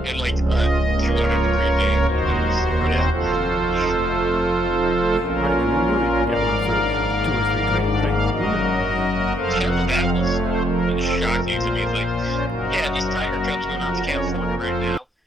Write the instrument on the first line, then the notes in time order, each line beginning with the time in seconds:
pipe organ
0.03 C#1 C#2
0.29 F3
0.56 F4 D#5
0.82 A#3
1.08 F4 A#4 C#5
1.33 F3
1.57 F4
1.83 A#3
2.08 D#1 D#2 D#4 F#4 C5
2.34 F#3
2.61 D#4
2.85 C4
3.12 F1 F2 F4 A4 C5
3.39 F3
3.66 D#4
3.91 A3
4.44 F3
4.69 D#4
4.96 A3
5.21 A#1 A#2 C#4 F4 A#4
5.47 A#3
5.74 F3
5.99 C#4
6.26 G#1 G#2 A#4 D5 F5
6.54 F3
6.79 D4
7.05 A#3
7.56 F3
7.81 D4 D5
8.08 A#3 F5
8.33 F#1 F#2 F#4 A#4 D#5
8.59 F#3
8.84 D#4
9.11 A#3
9.36 F1 F2 A4 C5 F5
9.64 F3 F#5
9.88 C4 F5
10.15 A3 C#5
10.42 C5
10.67 F3 A#4
10.92 C4 A4
11.19 A3 A#4
11.45 A#1 A#2 F4 C5
11.72 A#3
11.97 F3
12.23 C#4
12.48 F#1 F#2 D#4 F#4 A#4
12.75 F#3
13.00 D#4
13.26 A#3
13.51 F1 F2
13.78 F3
14.05 C#4 C#5
14.32 A#3 A#4
14.59 F1 F2 F4 A4 C5
14.85 F3